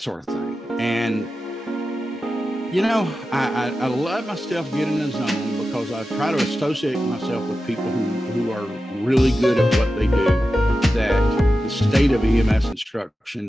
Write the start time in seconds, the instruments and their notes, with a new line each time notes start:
0.28 supersaw synth G#3 C#4 F4 A#4, tine electric piano A#3 C#4 F4 G#4
0.69 tine electric piano A#3 C#4 F4 A#4
1.67 tine electric piano A#3 C#4 F4 A#4
2.22 tine electric piano A#3 C4 D#4 G#4, supersaw synth C4 D#4
2.78 tine electric piano A#3 C4 D#4 G#4
3.33 tine electric piano A#3 C4 D#4 G#4
4.72 tine electric piano G#3 C#4 D#4 G#4, supersaw synth C#4 C#5
5.14 tine electric piano G#3 C#4 D#4 G#4
5.28 snare, clap
6.11 tine electric piano G#3 C#4 D#4 G#4
6.39 snare, clap
6.94 tine electric piano F#3 C4 D#4 F#4, supersaw synth F#3 C4 D#4 C5
7.22 tine electric piano F#3 C4 D#4 G#4
7.78 tine electric piano F#3 C4 D#4 F4
9.17 sub bass A#1, supersaw synth C#3 G#3 A#3 F4, tine electric piano A#3 C#4 F4 G#4, kick, crash
9.43 grand piano C#5
9.57 sub bass A#2, tine electric piano A#3 C#4 F4 G#4, grand piano C5
9.72 kick, snare, clap
9.86 tine electric piano A#3 C#4 F4 A#4
10.00 sub bass A#1
10.13 grand piano A#4
10.26 sub bass A#1, grand piano C#5, kick
10.42 tine electric piano A#3 C#4 F4 A#4
10.54 sub bass G#1, grand piano A#4
10.69 tine electric piano A#3 C#4 F4 G#4
10.83 sub bass A#1, kick, snare, clap
10.97 tine electric piano A#3 C#4 F4 G#4
11.09 sub bass G#1, supersaw synth C3 D#4, tine electric piano A#3 C4 D#4 G#4, grand piano A#4
11.37 sub bass G#1, grand piano G#4, kick
11.81 sub bass G#2, tine electric piano A#3 C4 D#4 G#4
11.95 kick, snare, clap
12.08 tine electric piano A#3 C4 D#4 F#4
12.22 sub bass G#1
12.51 kick
12.64 tine electric piano A#3 C4 D#4 G#4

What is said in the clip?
sort of thing. And you know, I, I, I let myself get in a zone because I try to associate myself with people who who are really good at what they do. That the state of EMS instruction